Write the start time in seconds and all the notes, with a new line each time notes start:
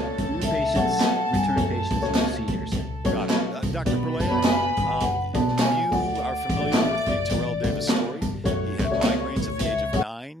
Already playing: A3 C#4 F#4 A4 C#5 A5
0.18 D2, kick, closed hi-hat
0.41 C#2 E5, kick, closed hi-hat, tambourine
0.75 F#3 G#3 C#4 F#4 C#5 F#5, kick, closed hi-hat, tambourine
0.82 A3
0.99 snare, clap, closed hi-hat, tambourine
1.34 G2 G#5, kick, closed hi-hat, tambourine
1.56 F#2 A3 C#4 F#4 C#5, kick, closed hi-hat
1.90 C#2, kick, closed hi-hat, tambourine
2.01 A3 C#4 F#4 C#5, snare
2.14 snare, clap, closed hi-hat, tambourine
2.48 D2, kick, closed hi-hat
2.71 C#2, kick, closed hi-hat, tambourine
3.04 F#3 A3 C#4 F#4 C#5, kick, closed hi-hat, tambourine
3.18 snare
3.29 snare, clap, closed hi-hat, tambourine
3.62 C2, kick, closed hi-hat, tambourine
3.85 B1 B3 D4 F#4 B4 D5 B5, kick, closed hi-hat
4.20 F#1 A5, kick, closed hi-hat, tambourine
4.30 B3 D4 F#4 C#5 B5
4.38 D5
4.43 G#5, snare, clap, closed hi-hat, tambourine
4.77 G#1, kick, closed hi-hat
5.00 F#1 F#5, kick, closed hi-hat, tambourine
5.33 B2 B3 D4 F#4 D5 A5, kick, closed hi-hat, tambourine
5.48 snare
5.58 G#5, snare, clap, closed hi-hat, tambourine
5.91 D2 A3 D4 F#4 D5 F#5 D6, kick, open hi-hat, tambourine
6.15 closed hi-hat
6.49 A1, kick, closed hi-hat, tambourine
6.60 A3 D4 F#4 D5
6.73 E5, snare, clap, closed hi-hat, tambourine
7.06 F#1 D5, kick, closed hi-hat, tambourine
7.29 A1, kick, closed hi-hat, tambourine
7.63 D3 A3 D4 F#4 D5, kick, closed hi-hat, tambourine
7.87 F#5, snare, clap, closed hi-hat, tambourine
8.21 G1 A5, kick, closed hi-hat, tambourine
8.44 F#2 A3 C#4 F#4 C#5 C#6, kick, closed hi-hat, tambourine
8.79 C#2 E5, kick, closed hi-hat, tambourine
8.90 A3 C#4 F#4 C#5 D5, snare
9.02 C#5, snare, clap, closed hi-hat, tambourine
9.36 D2, kick, closed hi-hat, tambourine
9.59 C#2 E5, kick, closed hi-hat, tambourine
9.93 F#3 G#3 C#4 F#4 C#5 F#5, kick, closed hi-hat, tambourine
9.99 A3